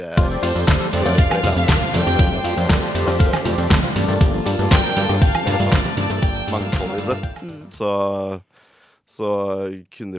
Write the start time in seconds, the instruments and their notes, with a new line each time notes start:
0.16 analog synth bass F1, synth arpeggio sound D3, string section A3 D4 F4 C5, clean electric guitar F4, analog polysynth G4 A4 C5 D5, kick, closed hi-hat, ride, tambourine, cabasa
0.31 synth arpeggio sound F3, tambourine, cabasa
0.43 analog synth bass F2, synth arpeggio sound A3, clean electric guitar F4, violin section C5, open hi-hat, ride
0.55 analog synth bass F2, synth arpeggio sound C4, closed hi-hat, tambourine, cabasa
0.68 analog synth bass F1, synth arpeggio sound D3, clean electric guitar A4, kick, snare, closed hi-hat, ride, tambourine, cabasa
0.80 synth arpeggio sound F3, clean electric guitar A4, closed hi-hat, tambourine, cabasa
0.93 analog synth bass F2, synth arpeggio sound A3, analog polysynth G4 A4 C5 D5, violin section D5, open hi-hat, ride
1.06 analog synth bass F2, synth arpeggio sound C4, clean electric guitar F4, closed hi-hat, tambourine, cabasa
1.18 analog synth bass F1, synth arpeggio sound D3, clean electric guitar F5, violin section F5, kick, closed hi-hat, ride, tambourine, cabasa
1.31 synth arpeggio sound F3, closed hi-hat, tambourine, high conga, cabasa, high woodblock
1.43 analog synth bass F2, synth arpeggio sound A3, clean electric guitar F4, analog polysynth G4 A4 C5 D5, open hi-hat, ride, low conga
1.56 analog synth bass F2, synth arpeggio sound C4, analog polysynth G4 A4 C5 F5, violin section F5, closed hi-hat, tambourine, cabasa
1.63 violin section E5
1.68 analog synth bass F1, synth arpeggio sound D3, clean electric guitar A4, violin section F5, kick, snare, closed hi-hat, ride, tambourine, cabasa
1.81 synth arpeggio sound F3, clean electric guitar F4, closed hi-hat, tambourine, high conga, low conga, cabasa
1.93 analog synth bass F2, synth arpeggio sound A3, analog polysynth G4 A4 C5 D5, violin section G5, open hi-hat, ride, high conga, low conga
2.07 analog synth bass F2, synth arpeggio sound C4, clean electric guitar G4, closed hi-hat, tambourine, cabasa
2.19 analog synth bass F1, synth arpeggio sound D3, clean electric guitar F4, string section G4, kick, closed hi-hat, ride, tambourine, cabasa
2.32 synth arpeggio sound F3, tambourine, cabasa
2.44 analog synth bass F2, synth arpeggio sound A3, clean electric guitar F4, open hi-hat, ride
2.57 analog synth bass F2, synth arpeggio sound C4, closed hi-hat, tambourine, cabasa
2.69 analog synth bass F1, synth arpeggio sound D3, clean electric guitar A4, kick, snare, closed hi-hat, ride, tambourine, cabasa
2.82 synth arpeggio sound F3, clean electric guitar A4, closed hi-hat, tambourine, cabasa
2.95 analog synth bass F2, synth arpeggio sound A3, analog polysynth G4 A4 C5 D5, open hi-hat, ride
3.07 analog synth bass F2, synth arpeggio sound C4, clean electric guitar F4, closed hi-hat, tambourine, cabasa
3.19 analog synth bass F1, synth arpeggio sound D3, analog polysynth G4 A4 C5, clean electric guitar F5, kick, closed hi-hat, ride, tambourine, cabasa
3.33 synth arpeggio sound F3, snare, closed hi-hat, tambourine, high conga, cabasa, high woodblock
3.45 analog synth bass F2, synth arpeggio sound A3, clean electric guitar F4, analog polysynth G4 A4 C5 D5, open hi-hat, ride, low conga
3.58 analog synth bass F2, synth arpeggio sound C4, closed hi-hat, tambourine, cabasa
3.70 analog synth bass F1, synth arpeggio sound D3, clean electric guitar A4, kick, snare, open hi-hat, ride, tambourine, cabasa
3.83 synth arpeggio sound F3, clean electric guitar F4, closed hi-hat, tambourine, high conga, low conga, cabasa
3.95 analog synth bass G2, synth arpeggio sound G3, string section G3 A#3 F4 A5, analog polysynth A#3 F4 A4 D5, open hi-hat, ride, high conga, low conga
4.08 analog synth bass G2, synth arpeggio sound A3, clean electric guitar A4, closed hi-hat, tambourine, cabasa
4.21 analog synth bass G1, synth arpeggio sound D3, clean electric guitar G4, kick, closed hi-hat, ride, tambourine, cabasa
4.34 synth arpeggio sound F3, tambourine, cabasa
4.46 analog synth bass G2, synth arpeggio sound G3, clean electric guitar G4, open hi-hat, ride
4.59 analog synth bass G2, synth arpeggio sound A3, closed hi-hat, tambourine, cabasa
4.71 analog synth bass G1, synth arpeggio sound D3, clean electric guitar C5, violin section G5, kick, snare, closed hi-hat, ride, tambourine, cabasa
4.84 synth arpeggio sound F3, clean electric guitar A#4, closed hi-hat, tambourine, cabasa
4.97 analog synth bass G2, synth arpeggio sound G3, analog polysynth F4 A4 A#4 D5, open hi-hat, ride
5.09 analog synth bass G2, synth arpeggio sound A3, clean electric guitar G4, closed hi-hat, tambourine, cabasa
5.21 analog synth bass G1, synth arpeggio sound D3, violin section F5, clean electric guitar G5, kick, closed hi-hat, ride, tambourine, cabasa
5.34 synth arpeggio sound F3, closed hi-hat, tambourine, high conga, cabasa, high woodblock
5.46 analog synth bass G2, synth arpeggio sound G3, analog polysynth F4 A4 A#4 D5, clean electric guitar G4, open hi-hat, ride, low conga
5.59 analog synth bass G2, synth arpeggio sound A3, analog polysynth F4 A4 A#4 E5, closed hi-hat, tambourine, cabasa
5.72 analog synth bass G1, synth arpeggio sound D3, clean electric guitar C5, violin section D5, kick, snare, closed hi-hat, ride, tambourine, cabasa
5.84 synth arpeggio sound F3, clean electric guitar G4, closed hi-hat, tambourine, high conga, low conga, cabasa
5.97 analog synth bass G2, synth arpeggio sound G3, analog polysynth A#3 F4 A4 D5, string section E6, open hi-hat, ride, high conga, low conga
6.10 analog synth bass G2, synth arpeggio sound A3, clean electric guitar A4, closed hi-hat, tambourine, cabasa
6.22 analog synth bass G1, synth arpeggio sound D3, clean electric guitar G4, violin section G5, kick, closed hi-hat, ride, tambourine, cabasa
6.35 synth arpeggio sound F3, tambourine, cabasa
6.47 analog synth bass G2, synth arpeggio sound G3, clean electric guitar G4, violin section F5, open hi-hat, ride
6.60 analog synth bass G2, synth arpeggio sound A3, closed hi-hat, tambourine, cabasa
6.73 analog synth bass G1, synth arpeggio sound D3, clean electric guitar C5, kick, snare, closed hi-hat, ride, tambourine, cabasa
6.85 synth arpeggio sound F3, clean electric guitar A#4, closed hi-hat, tambourine, cabasa
6.98 analog synth bass G2, synth arpeggio sound G3, analog polysynth F4 A4 A#4 D5, open hi-hat, ride
7.10 analog synth bass G2, synth arpeggio sound A3, clean electric guitar G4, closed hi-hat, tambourine, cabasa
7.23 analog synth bass G1, synth arpeggio sound D3, analog polysynth F4 A#4 F5, clean electric guitar G5, kick, closed hi-hat, ride, tambourine, cabasa
7.36 synth arpeggio sound F3, snare, closed hi-hat, tambourine, high conga, cabasa, high woodblock
7.48 analog synth bass G2, synth arpeggio sound G3, analog polysynth F4 A4 A#4 D5, clean electric guitar G4, open hi-hat, ride, low conga
7.61 analog synth bass G2, synth arpeggio sound A3, closed hi-hat, tambourine, cabasa
7.73 analog synth bass G1, synth arpeggio sound D3, clean electric guitar C5, kick, snare, open hi-hat, ride, tambourine, cabasa
7.86 synth arpeggio sound F3, clean electric guitar G4, closed hi-hat, tambourine, high conga, low conga, cabasa
7.98 analog synth bass G2, synth arpeggio sound G3, analog polysynth F4 A4 A#4 D5, open hi-hat, ride, high conga, low conga
8.11 analog synth bass G2, synth arpeggio sound A3, clean electric guitar A4, closed hi-hat, tambourine, cabasa